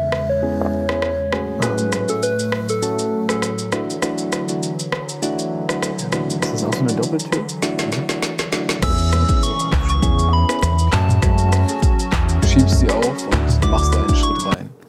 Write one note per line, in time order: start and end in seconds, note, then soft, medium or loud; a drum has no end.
0.00 1.30 E2 medium
0.00 1.30 C#3 medium
0.00 1.30 G#3 medium
0.00 0.31 E5 loud
0.12 cross-stick medium
0.29 1.65 C#5 loud
0.42 0.85 B3 medium
0.42 0.85 C#4 medium
0.42 0.85 E4 medium
0.42 0.85 G#4 loud
0.89 1.11 B3 medium
0.89 1.11 C#4 medium
0.89 1.11 E4 medium
0.89 1.11 G#4 medium
0.89 cross-stick medium
1.02 cross-stick medium
1.32 3.70 A2 medium
1.32 8.79 F#3 medium
1.32 1.56 A3 medium
1.32 3.70 A3 medium
1.32 1.56 C#4 medium
1.32 1.56 F#4 medium
1.32 1.56 G#4 medium
1.32 cross-stick medium
1.62 2.05 A3 medium
1.62 2.05 C#4 medium
1.62 2.05 F#4 medium
1.62 2.05 G#4 medium
1.62 2.11 B4 loud
1.62 cross-stick medium
1.62 shaker medium
1.78 shaker soft
1.92 cross-stick medium
1.92 shaker medium
2.08 2.31 A3 medium
2.08 2.31 C#4 medium
2.08 2.31 F#4 medium
2.08 2.31 G#4 medium
2.08 2.25 A4 medium
2.08 shaker medium
2.23 2.71 B4 medium
2.23 shaker medium
2.39 shaker medium
2.52 cross-stick medium
2.69 3.29 A4 medium
2.69 shaker medium
2.82 3.25 A3 medium
2.82 3.25 C#4 medium
2.82 3.25 F#4 medium
2.82 3.25 A4 loud
2.82 shaker medium
2.99 shaker medium
3.28 3.50 A3 medium
3.28 3.51 C#4 medium
3.28 3.51 F#4 medium
3.28 3.51 G#4 medium
3.28 3.70 A4 medium
3.28 cross-stick medium
3.28 shaker medium
3.42 cross-stick medium
3.42 shaker medium
3.58 shaker soft
3.72 8.78 D3 medium
3.72 8.78 E3 medium
3.72 3.95 A3 medium
3.72 3.96 D4 medium
3.72 3.96 E4 medium
3.72 3.96 F#4 medium
3.72 cross-stick medium
3.72 shaker soft
3.90 shaker soft
4.02 4.45 A3 medium
4.02 4.45 D4 medium
4.02 4.45 E4 medium
4.02 4.45 F#4 medium
4.02 cross-stick medium
4.02 shaker medium
4.18 shaker soft
4.32 cross-stick medium
4.32 shaker medium
4.49 4.71 A3 medium
4.49 4.71 D4 medium
4.49 4.71 E4 medium
4.49 4.71 F#4 medium
4.49 shaker medium
4.63 shaker medium
4.79 shaker medium
4.92 cross-stick medium
5.09 shaker soft
5.22 5.65 A3 medium
5.22 5.65 D4 medium
5.22 5.65 E4 medium
5.22 5.65 F#4 loud
5.22 shaker medium
5.39 shaker medium
5.69 5.91 A3 medium
5.69 5.91 D4 medium
5.69 5.91 E4 medium
5.69 5.91 F#4 medium
5.69 cross-stick medium
5.69 shaker soft
5.82 cross-stick medium
5.82 shaker medium
5.99 shaker medium
6.12 6.36 A3 medium
6.12 6.36 D4 medium
6.12 6.36 E4 medium
6.12 6.36 F#4 medium
6.12 cross-stick medium
6.12 shaker soft
6.30 shaker soft
6.42 6.85 A3 medium
6.42 6.85 D4 medium
6.42 6.85 E4 medium
6.42 6.85 F#4 medium
6.42 cross-stick medium
6.42 shaker medium
6.58 shaker soft
6.72 cross-stick medium
6.72 shaker medium
6.89 7.11 A3 medium
6.89 7.11 D4 medium
6.89 7.11 E4 medium
6.89 7.11 F#4 medium
6.89 shaker medium
7.03 shaker medium
7.19 shaker medium
7.32 cross-stick medium
7.32 shaker medium
7.49 shaker soft
7.62 8.05 A3 medium
7.62 8.05 D4 medium
7.62 8.05 E4 medium
7.62 8.05 F#4 loud
7.62 snare medium
7.62 shaker medium
7.79 snare soft
7.79 shaker medium
7.92 snare medium
7.92 shaker medium
8.09 8.31 A3 medium
8.09 8.31 D4 medium
8.09 8.31 E4 medium
8.09 8.31 F#4 medium
8.09 snare medium
8.09 shaker medium
8.22 snare medium
8.22 shaker medium
8.39 snare medium
8.39 shaker medium
8.52 8.76 A3 medium
8.52 8.76 D4 medium
8.52 8.76 E4 medium
8.52 8.76 F#4 medium
8.52 snare medium
8.52 shaker soft
8.69 snare medium
8.69 shaker soft
8.82 9.23 E2 loud
8.82 10.90 E3 medium
8.82 9.25 B3 loud
8.82 10.90 C#4 medium
8.82 9.25 C#4 medium
8.82 9.25 E4 medium
8.82 10.90 G#4 medium
8.82 9.25 G#4 loud
8.82 9.37 E6 loud
8.82 kick loud
8.82 cross-stick loud
8.82 crash loud
8.82 shaker medium
8.98 shaker medium
9.12 cross-stick medium
9.12 shaker medium
9.29 9.51 B3 medium
9.29 9.51 C#4 medium
9.29 9.51 E4 medium
9.29 9.51 G#4 medium
9.29 kick medium
9.29 shaker medium
9.37 9.45 E6 medium
9.43 9.89 C#6 loud
9.43 shaker medium
9.60 shaker medium
9.72 9.98 C#2 medium
9.72 kick medium
9.72 cross-stick loud
9.72 clap loud
9.89 10.35 C#6 loud
9.89 shaker medium
10.02 10.43 E2 loud
10.02 10.45 B3 loud
10.02 10.45 C#4 medium
10.02 10.45 E4 medium
10.02 10.45 G#4 loud
10.02 kick loud
10.02 shaker medium
10.19 shaker medium
10.33 10.95 B5 loud
10.49 10.71 B3 medium
10.49 10.71 C#4 medium
10.49 10.71 E4 medium
10.49 10.71 G#4 medium
10.49 cross-stick loud
10.49 shaker medium
10.62 10.88 E2 medium
10.62 cross-stick medium
10.62 shaker medium
10.79 shaker medium
10.92 11.18 F#2 loud
10.92 13.30 F#3 medium
10.92 11.16 A3 medium
10.92 11.16 C#4 medium
10.92 13.30 C#4 medium
10.92 13.30 F#4 medium
10.92 11.16 F#4 medium
10.92 11.16 G#4 medium
10.92 13.33 A5 loud
10.92 cross-stick loud
10.92 clap loud
10.92 mid tom medium
10.92 shaker soft
11.09 mid tom medium
11.09 shaker medium
11.22 11.63 F#2 loud
11.22 11.65 G#3 loud
11.22 11.65 A3 loud
11.22 11.65 C#4 medium
11.22 11.65 F#4 medium
11.22 kick loud
11.22 cross-stick loud
11.22 shaker medium
11.38 shaker medium
11.52 cross-stick medium
11.52 shaker medium
11.69 11.91 A3 medium
11.69 11.91 C#4 medium
11.69 11.91 F#4 medium
11.69 11.91 G#4 medium
11.69 shaker medium
11.82 kick loud
11.82 shaker medium
11.99 shaker medium
12.12 12.38 E2 loud
12.12 kick medium
12.12 cross-stick loud
12.12 clap loud
12.29 shaker medium
12.42 12.83 F#2 loud
12.42 12.85 G#3 loud
12.42 12.85 A3 loud
12.42 12.85 C#4 medium
12.42 12.85 F#4 medium
12.42 kick medium
12.42 shaker medium
12.59 shaker medium
12.72 kick loud
12.89 13.11 A3 medium
12.89 13.11 C#4 medium
12.89 13.11 F#4 medium
12.89 13.11 G#4 medium
12.89 cross-stick loud
12.89 shaker medium
13.02 cross-stick medium
13.02 shaker medium
13.19 shaker medium
13.32 13.99 D2 loud
13.32 14.54 F#3 medium
13.32 13.56 A3 medium
13.32 14.54 D4 medium
13.32 13.56 D4 medium
13.32 14.54 E4 medium
13.32 13.56 E4 medium
13.32 13.56 F#4 medium
13.32 cross-stick loud
13.32 clap loud
13.32 mid tom medium
13.32 shaker soft
13.49 mid tom medium
13.49 shaker medium
13.62 14.05 A3 loud
13.62 14.05 D4 medium
13.62 14.05 E4 medium
13.62 14.05 F#4 loud
13.62 14.25 D6 loud
13.62 kick loud
13.62 cross-stick loud
13.62 shaker medium
13.78 shaker medium
13.92 cross-stick medium
13.92 shaker medium
14.09 14.31 A3 medium
14.09 14.31 D4 medium
14.09 14.31 E4 medium
14.09 14.31 F#4 medium
14.09 kick medium
14.09 shaker medium
14.23 14.54 C#6 loud
14.23 shaker medium
14.39 shaker medium